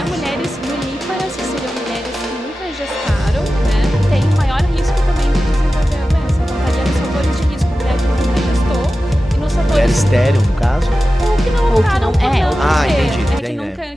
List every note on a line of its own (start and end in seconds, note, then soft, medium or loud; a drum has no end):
0.00 riser medium
0.05 0.33 C2 loud
0.05 1.36 C3 medium
0.05 1.36 A#3 medium
0.05 0.33 C4 loud
0.05 1.37 D#4 medium
0.05 1.37 F4 medium
0.05 0.12 A#4 medium
0.05 0.33 C5 medium
0.05 0.33 D5 medium
0.05 1.38 D5 medium
0.05 0.33 D#5 medium
0.05 0.33 F5 medium
0.05 0.33 A#5 loud
0.05 kick loud
0.05 snare medium
0.05 closed hi-hat medium
0.16 0.19 F4 medium
0.25 0.31 G4 medium
0.25 snare medium
0.25 closed hi-hat medium
0.35 0.61 C2 loud
0.35 0.61 C4 medium
0.35 0.40 A#4 medium
0.35 0.61 C5 medium
0.35 0.61 D5 medium
0.35 0.61 D#5 medium
0.35 0.61 F5 medium
0.35 0.61 A5 medium
0.44 0.53 F4 loud
0.44 kick loud
0.44 snare medium
0.44 closed hi-hat medium
0.54 0.57 G4 medium
0.63 0.90 C2 loud
0.63 0.89 C4 loud
0.63 0.69 A#4 medium
0.63 0.89 C5 medium
0.63 0.89 D5 medium
0.63 0.89 D#5 medium
0.63 0.90 F5 medium
0.63 0.89 A#5 loud
0.63 snare medium
0.63 closed hi-hat soft
0.67 closed hi-hat medium
0.70 0.76 F4 medium
0.70 closed hi-hat medium
0.82 0.88 G4 medium
0.82 kick loud
0.82 snare medium
0.82 closed hi-hat medium
0.92 1.18 C2 medium
0.92 1.18 C4 medium
0.92 0.97 A#4 medium
0.92 1.18 C5 medium
0.92 1.18 D5 medium
0.92 1.18 D#5 medium
0.92 1.18 F5 medium
0.92 1.18 A#5 medium
1.01 1.09 F4 loud
1.01 snare medium
1.01 closed hi-hat medium
1.11 1.14 G4 medium
1.20 1.37 C2 loud
1.20 1.32 C4 medium
1.20 1.25 A#4 medium
1.20 1.32 C5 medium
1.20 1.32 D5 medium
1.20 1.32 D#5 medium
1.20 1.32 F5 medium
1.20 1.32 A#5 loud
1.20 kick loud
1.20 snare medium
1.20 closed hi-hat medium
1.30 1.33 F4 medium
1.30 closed hi-hat soft
1.34 1.55 C3 medium
1.34 closed hi-hat medium
1.38 1.56 C2 medium
1.38 1.55 A#3 medium
1.38 1.51 C4 medium
1.38 1.55 D#4 medium
1.38 1.56 F4 medium
1.38 1.44 G4 medium
1.38 1.51 C5 medium
1.38 1.51 D5 medium
1.38 1.56 D5 medium
1.38 1.51 D#5 medium
1.38 1.51 F5 medium
1.38 1.51 A#5 medium
1.38 snare medium
1.38 closed hi-hat medium
1.48 1.54 A#4 medium
1.56 1.84 A#1 loud
1.56 2.86 A#2 medium
1.56 2.87 A3 medium
1.56 1.84 A#3 loud
1.56 2.88 D4 medium
1.56 1.66 F4 loud
1.56 1.84 F4 medium
1.56 1.84 C5 medium
1.56 1.84 D5 medium
1.56 1.84 A5 loud
1.56 kick loud
1.56 snare medium
1.56 closed hi-hat medium
1.60 2.88 C5 medium
1.67 1.70 A4 medium
1.67 snare medium
1.76 1.82 A#4 medium
1.76 snare loud
1.76 closed hi-hat medium
1.86 2.12 A#1 loud
1.86 2.12 A#3 medium
1.86 1.89 F4 medium
1.86 2.12 F4 medium
1.86 2.12 C5 medium
1.86 2.12 D5 medium
1.86 2.12 G5 medium
1.86 snare medium
1.95 2.01 A4 medium
1.95 kick loud
1.95 snare loud
1.95 closed hi-hat medium
2.05 2.10 A#4 medium
2.05 snare medium
2.14 2.33 A#1 loud
2.14 2.33 A#3 loud
2.14 2.22 F4 loud
2.14 2.33 F4 medium
2.14 2.33 C5 medium
2.14 2.33 D5 medium
2.14 2.33 A5 loud
2.14 snare loud
2.14 closed hi-hat soft
2.17 closed hi-hat medium
2.20 2.27 A4 medium
2.20 snare medium
2.20 closed hi-hat medium
2.33 reverse cymbal medium
2.89 3.06 A#2 medium
2.89 3.06 A3 medium
2.89 3.07 D4 medium
2.89 3.07 C5 loud
3.08 3.35 G1 medium
3.08 3.35 G3 loud
3.08 3.35 D4 medium
3.08 3.32 D4 medium
3.08 3.35 F4 medium
3.08 3.14 F4 medium
3.08 3.35 A#4 medium
3.08 3.35 C5 medium
3.08 3.32 D5 loud
3.08 3.35 A5 loud
3.08 kick loud
3.08 closed hi-hat medium
3.08 crash loud
3.08 impact medium
3.18 3.23 G4 medium
3.27 3.36 A4 loud
3.27 kick loud
3.27 closed hi-hat medium
3.37 3.63 G1 loud
3.37 3.63 G3 medium
3.37 3.63 D4 medium
3.37 3.61 D4 medium
3.37 3.63 F4 medium
3.37 3.63 A#4 medium
3.37 3.42 A#4 medium
3.37 3.63 C5 medium
3.37 3.61 D5 loud
3.37 3.63 G5 medium
3.46 3.52 F4 medium
3.46 closed hi-hat medium
3.56 3.64 G4 medium
3.65 3.92 G1 loud
3.65 3.91 G3 loud
3.65 3.91 D4 medium
3.65 4.52 D4 medium
3.65 3.91 F4 medium
3.65 3.71 F4 medium
3.65 3.91 A#4 medium
3.65 3.91 C5 medium
3.65 4.52 D5 loud
3.65 3.91 A5 loud
3.65 closed hi-hat medium
3.68 closed hi-hat medium
3.71 3.80 G4 medium
3.71 closed hi-hat medium
3.84 3.92 A4 loud
3.84 snare loud
3.84 closed hi-hat medium
3.93 4.20 G2 loud
3.93 4.19 G3 medium
3.93 4.19 D4 medium
3.93 4.19 F4 medium
3.93 4.19 A#4 medium
3.93 3.99 A#4 medium
3.93 4.19 C5 medium
3.93 4.19 A5 medium
3.93 cross-stick medium
4.03 4.08 F4 medium
4.03 closed hi-hat medium
4.13 4.20 G4 medium
4.13 snare soft
4.22 4.39 G2 loud
4.22 4.34 G3 medium
4.22 4.34 D4 medium
4.22 4.34 F4 medium
4.22 4.27 F4 medium
4.22 4.34 A#4 medium
4.22 4.34 C5 medium
4.22 4.34 A5 loud
4.22 closed hi-hat medium
4.31 4.37 G4 medium
4.31 closed hi-hat medium
4.36 closed hi-hat medium
4.40 4.58 F1 loud
4.40 4.53 F4 medium
4.40 4.53 C5 medium
4.40 4.49 C5 loud
4.40 4.53 D#5 medium
4.40 4.53 G5 medium
4.40 4.53 A#5 medium
4.40 kick medium
4.40 closed hi-hat medium
4.50 4.55 D#5 medium
4.59 4.86 F1 loud
4.59 4.86 F4 loud
4.59 4.65 F4 medium
4.59 4.83 F4 medium
4.59 4.86 C5 medium
4.59 4.86 D#5 medium
4.59 4.83 F5 loud
4.59 4.86 G5 medium
4.59 4.86 A#5 loud
4.59 kick loud
4.59 closed hi-hat medium
4.69 4.77 A#4 medium
4.78 4.84 F4 medium
4.78 cross-stick medium
4.78 closed hi-hat medium
4.88 5.14 F1 loud
4.88 5.14 F4 medium
4.88 5.11 G4 medium
4.88 4.93 A#4 medium
4.88 5.14 C5 medium
4.88 5.14 D#5 medium
4.88 5.11 G5 loud
4.88 5.14 G5 medium
4.88 5.14 A5 medium
4.88 cross-stick medium
4.97 5.05 C5 loud
4.97 closed hi-hat medium
5.07 5.12 D#5 medium
5.16 5.43 F1 loud
5.16 6.03 F4 medium
5.16 5.42 F4 loud
5.16 5.22 F4 medium
5.16 5.42 C5 medium
5.16 5.42 D#5 medium
5.16 6.03 F5 medium
5.16 5.42 G5 medium
5.16 5.42 A#5 loud
5.16 closed hi-hat soft
5.19 closed hi-hat medium
5.22 5.34 A#4 medium
5.22 closed hi-hat medium
5.35 5.40 F4 medium
5.35 snare loud
5.35 closed hi-hat medium
5.44 5.71 F1 medium
5.44 5.70 F4 medium
5.44 5.50 A#4 medium
5.44 5.70 C5 medium
5.44 5.70 D#5 medium
5.44 5.70 G5 medium
5.44 5.70 A#5 medium
5.54 5.62 C5 loud
5.54 closed hi-hat medium
5.64 5.69 D#5 medium
5.73 5.90 F1 loud
5.73 5.78 F4 medium
5.73 5.85 F4 medium
5.73 5.85 C5 medium
5.73 5.85 D#5 medium
5.73 5.85 G5 medium
5.73 5.85 A#5 loud
5.73 closed hi-hat medium
5.82 5.90 A#4 medium
5.82 kick medium
5.82 closed hi-hat soft
5.87 closed hi-hat medium
5.91 6.09 C2 loud
5.91 5.97 F4 medium
5.91 6.04 F4 medium
5.91 6.04 C5 medium
5.91 6.04 D#5 medium
5.91 6.04 G5 medium
5.91 6.04 A#5 medium
5.91 closed hi-hat medium
6.01 6.06 A#4 medium
6.10 6.37 C2 loud
6.10 6.37 C4 loud
6.10 6.34 D#4 medium
6.10 6.19 A#4 loud
6.10 6.37 C5 medium
6.10 6.37 D5 medium
6.10 6.34 D#5 loud
6.10 6.37 D#5 medium
6.10 6.37 F5 medium
6.10 6.37 A#5 loud
6.10 kick loud
6.10 closed hi-hat medium
6.20 6.25 C5 medium
6.29 6.35 F4 medium
6.29 kick loud
6.29 closed hi-hat medium
6.39 6.65 C2 loud
6.39 6.65 C4 medium
6.39 6.62 F4 medium
6.39 6.47 G4 medium
6.39 6.65 C5 medium
6.39 6.65 D5 medium
6.39 6.65 D#5 medium
6.39 6.62 F5 loud
6.39 6.65 F5 medium
6.39 6.65 A5 medium
6.48 6.54 F4 medium
6.48 closed hi-hat medium
6.58 6.63 G4 medium
6.67 6.94 C2 loud
6.67 6.93 C4 loud
6.67 7.54 D#4 medium
6.67 6.75 A#4 loud
6.67 6.93 C5 medium
6.67 6.93 D5 medium
6.67 7.54 D#5 loud
6.67 6.93 D#5 medium
6.67 6.93 F5 medium
6.67 6.93 A#5 loud
6.67 closed hi-hat soft
6.70 closed hi-hat medium
6.73 6.82 C5 medium
6.73 closed hi-hat medium
6.86 6.91 F4 medium
6.86 snare loud
6.86 closed hi-hat medium
6.95 7.22 C2 medium
6.95 7.21 C4 medium
6.95 7.03 G4 medium
6.95 7.21 C5 medium
6.95 7.21 D5 medium
6.95 7.21 D#5 medium
6.95 7.21 F5 medium
6.95 7.21 A#5 medium
6.95 cross-stick medium
7.05 7.10 F4 medium
7.05 closed hi-hat medium
7.14 7.20 G4 medium
7.14 snare soft
7.23 7.41 C2 loud
7.23 7.36 C4 medium
7.23 7.32 A#4 loud
7.23 7.36 C5 medium
7.23 7.36 D5 medium
7.23 7.36 D#5 medium
7.23 7.36 F5 medium
7.23 7.36 A#5 loud
7.23 closed hi-hat medium
7.33 7.38 C5 medium
7.33 closed hi-hat soft
7.38 closed hi-hat medium
7.42 7.60 C2 loud
7.42 7.55 C4 medium
7.42 7.48 F4 medium
7.42 7.55 C5 medium
7.42 7.55 D5 medium
7.42 7.55 D#5 medium
7.42 7.55 F5 medium
7.42 7.55 A#5 medium
7.42 kick medium
7.42 closed hi-hat medium
7.52 7.60 G4 medium
7.61 7.88 A#1 loud
7.61 7.88 A#3 loud
7.61 7.85 F4 medium
7.61 7.67 F4 medium
7.61 7.88 F4 medium
7.61 7.88 C5 medium
7.61 7.88 D5 medium
7.61 7.85 F5 loud
7.61 7.88 A5 loud
7.61 kick loud
7.61 closed hi-hat medium
7.71 7.76 A4 medium
7.80 7.88 A#4 loud
7.80 cross-stick medium
7.80 closed hi-hat medium
7.90 8.16 A#1 loud
7.90 8.16 A#3 medium
7.90 8.13 D4 medium
7.90 8.16 F4 medium
7.90 7.95 C5 medium
7.90 8.16 C5 medium
7.90 8.13 D5 loud
7.90 8.16 D5 medium
7.90 8.16 G5 medium
7.90 cross-stick medium
7.99 8.04 F4 medium
7.99 closed hi-hat medium
8.09 8.16 A4 medium
8.18 8.45 A#1 loud
8.18 8.44 A#3 loud
8.18 9.05 C4 medium
8.18 8.23 F4 medium
8.18 8.44 F4 medium
8.18 8.44 C5 medium
8.18 9.05 C5 loud
8.18 8.44 D5 medium
8.18 8.44 A5 loud
8.18 closed hi-hat soft
8.21 closed hi-hat medium
8.24 8.33 A4 medium
8.24 closed hi-hat medium
8.37 8.45 A#4 loud
8.37 snare loud
8.37 closed hi-hat medium
8.46 8.63 A#1 loud
8.46 8.63 A#3 medium
8.46 8.63 F4 medium
8.46 8.52 C5 medium
8.46 8.63 C5 medium
8.46 8.63 D5 medium
8.46 8.63 A5 medium
8.56 8.59 C5 medium
8.56 closed hi-hat medium
8.65 8.82 A#1 loud
8.65 8.82 A#3 medium
8.65 8.82 F4 medium
8.65 8.70 A4 medium
8.65 8.82 C5 medium
8.65 8.82 D5 medium
8.65 8.82 A5 loud
8.74 8.80 F4 loud
8.74 closed hi-hat medium
8.84 9.14 A#1 loud
8.84 9.10 A#3 loud
8.84 9.10 F4 medium
8.84 8.89 A#4 loud
8.84 9.10 C5 medium
8.84 9.10 D5 medium
8.84 9.10 A5 loud
8.84 kick medium
8.84 closed hi-hat soft
8.89 closed hi-hat medium
8.93 9.01 A#4 medium
8.93 closed hi-hat medium
9.03 9.06 F4 medium
9.12 9.39 G1 loud
9.12 9.38 G3 loud
9.12 9.39 D4 medium
9.12 9.36 D4 medium
9.12 9.18 F4 medium
9.12 9.39 F4 medium
9.12 9.39 A#4 medium
9.12 9.39 C5 medium
9.12 9.36 D5 loud
9.12 9.39 A5 loud
9.12 kick loud
9.12 closed hi-hat medium
9.22 9.27 G4 medium
9.31 9.39 A4 loud
9.31 kick loud
9.31 closed hi-hat medium
9.41 9.67 G1 loud
9.41 9.67 G3 medium
9.41 9.67 D4 medium
9.41 9.64 D4 medium
9.41 9.67 F4 medium
9.41 9.67 A#4 medium
9.41 9.46 A#4 medium
9.41 9.67 C5 medium
9.41 9.64 D5 loud
9.41 9.67 G5 medium
9.50 9.55 F4 medium
9.50 closed hi-hat medium
9.60 9.63 F5 loud
9.69 9.96 G1 loud
9.69 9.95 G3 loud
9.69 10.56 D4 medium
9.69 9.95 D4 medium
9.69 9.95 F4 medium
9.69 9.74 F4 medium
9.69 9.95 A#4 medium
9.69 9.95 C5 medium
9.69 10.56 D5 medium
9.69 9.95 A5 loud
9.69 closed hi-hat soft
9.72 closed hi-hat medium
9.75 9.84 G4 medium
9.75 closed hi-hat medium
9.88 9.96 A4 loud
9.88 snare loud
9.88 closed hi-hat medium
9.97 10.24 G2 loud
9.97 10.23 G3 medium
9.97 10.23 D4 medium
9.97 10.23 F4 medium
9.97 10.23 A#4 medium
9.97 10.03 A#4 medium
9.97 10.23 C5 medium
9.97 10.23 A5 medium
9.97 cross-stick medium
10.07 10.12 F4 medium
10.07 closed hi-hat medium
10.16 10.19 F5 loud
10.16 snare soft
10.25 10.43 G2 loud
10.25 10.38 G3 medium
10.25 10.38 D4 medium
10.25 10.38 F4 medium
10.25 10.31 F4 medium
10.25 10.38 A#4 medium
10.25 10.38 C5 medium
10.25 10.38 A5 loud
10.25 closed hi-hat medium
10.35 10.40 G4 medium
10.35 closed hi-hat soft
10.40 closed hi-hat medium
10.44 10.61 F1 loud
10.44 10.56 F4 medium
10.44 10.56 C5 medium
10.44 10.53 C5 loud
10.44 10.56 D#5 medium
10.44 10.56 G5 medium
10.44 10.56 A#5 medium
10.44 kick medium
10.44 closed hi-hat medium
10.54 10.59 D#5 medium
10.63 10.90 F1 loud
10.63 10.89 F4 loud
10.63 10.87 F4 medium
10.63 10.69 F4 medium
10.63 10.89 C5 medium
10.63 10.89 D#5 medium
10.63 10.87 F5 loud
10.63 10.89 G5 medium
10.63 10.89 A#5 loud
10.63 kick loud
10.63 closed hi-hat medium
10.73 10.76 C6 loud
10.82 10.88 F4 medium
10.82 cross-stick medium
10.82 closed hi-hat medium
10.92 11.18 F1 loud
10.92 11.18 F4 medium
10.92 11.15 G4 medium
10.92 10.97 A#4 medium
10.92 11.18 C5 medium
10.92 11.18 D#5 medium
10.92 11.18 G5 medium
10.92 11.15 G5 loud
10.92 11.18 A5 medium
10.92 cross-stick medium
11.01 11.09 C5 loud
11.01 closed hi-hat medium
11.11 11.16 D#5 medium
11.20 11.47 F1 loud
11.20 11.46 F4 loud
11.20 12.07 F4 medium
11.20 11.25 F4 medium
11.20 11.46 C5 medium
11.20 11.46 D#5 medium
11.20 12.07 F5 medium
11.20 11.46 G5 medium
11.20 11.46 A#5 loud
11.20 closed hi-hat soft
11.23 closed hi-hat medium
11.26 11.33 C6 loud
11.26 closed hi-hat medium
11.39 11.44 F4 medium
11.39 snare loud
11.39 closed hi-hat medium
11.48 11.75 F1 loud
11.48 11.74 F4 medium
11.48 11.54 A#4 medium
11.48 11.74 C5 medium
11.48 11.74 D#5 medium
11.48 11.74 G5 medium
11.48 11.74 A#5 medium
11.57 11.66 C5 loud
11.57 closed hi-hat medium
11.67 11.72 D#5 medium
11.76 11.97 F2 loud
11.76 11.89 F4 medium
11.76 11.82 F4 medium
11.76 11.89 C5 medium
11.76 11.89 D#5 medium
11.76 11.89 G5 medium
11.76 11.89 A#5 loud
11.76 closed hi-hat medium
11.86 11.89 C6 loud
11.86 kick medium
11.86 closed hi-hat soft
11.91 closed hi-hat medium
11.95 12.12 C2 loud
11.95 12.07 F4 medium
11.95 12.01 F4 medium
11.95 12.07 C5 medium
11.95 12.07 D#5 medium
11.95 12.07 G5 medium
11.95 12.07 A#5 medium
11.95 closed hi-hat medium
12.05 12.10 A#4 medium
12.14 12.41 C2 medium
12.14 12.40 C4 loud
12.14 12.38 G4 medium
12.14 12.22 A#4 loud
12.14 12.40 C5 medium
12.14 12.40 D5 medium
12.14 12.40 D#5 medium
12.14 12.40 F5 medium
12.14 12.38 G5 loud
12.14 12.40 A#5 loud
12.14 kick loud
12.14 closed hi-hat medium
12.24 12.29 C5 medium
12.33 12.38 F4 medium
12.33 kick loud
12.33 closed hi-hat medium
12.43 12.69 C2 loud
12.43 12.69 C4 medium
12.43 12.66 A4 medium
12.43 12.69 C5 medium
12.43 12.69 D5 medium
12.43 12.69 D#5 medium
12.43 12.69 F5 medium
12.43 12.46 F5 loud
12.43 12.69 A5 medium
12.43 12.66 A5 loud
12.52 12.57 F4 medium
12.52 closed hi-hat medium
12.62 12.67 G4 medium
12.71 12.97 C2 loud
12.71 12.97 C4 loud
12.71 13.39 G4 medium
12.71 12.79 A#4 loud
12.71 12.97 C5 medium
12.71 12.97 D5 medium
12.71 12.97 D#5 medium
12.71 12.97 F5 medium
12.71 13.39 G5 loud
12.71 12.97 A#5 loud
12.71 closed hi-hat soft
12.74 closed hi-hat medium
12.77 12.86 C5 medium
12.77 closed hi-hat medium
12.90 12.95 F4 medium
12.90 snare loud
12.90 closed hi-hat medium
12.99 13.26 C2 loud
12.99 13.25 C4 medium
12.99 13.25 C5 medium
12.99 13.25 D5 medium
12.99 13.25 D#5 medium
12.99 13.25 F5 medium
12.99 13.02 F5 loud
12.99 13.25 A#5 medium
12.99 cross-stick medium
13.08 13.14 F4 medium
13.08 closed hi-hat medium
13.18 13.23 G4 medium
13.18 snare soft
13.27 13.39 C2 loud
13.27 13.39 C4 medium
13.27 13.36 A#4 loud
13.27 13.39 C5 medium
13.27 13.39 D5 medium
13.27 13.39 D#5 medium
13.27 13.39 F5 medium
13.27 13.39 A#5 loud
13.27 closed hi-hat medium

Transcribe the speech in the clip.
Até mulheres nulíparas, que seriam mulheres que nunca gestaram, né? Tem o maior risco também de desenvolver a doença. Então estaria nos fatores de risco mulher que nunca gestou e nos fatores. Mulher estéreo, no caso? Ou que não optaram ou que não, é, não ah, ter. entendi. É, Tem, que, nunca, né?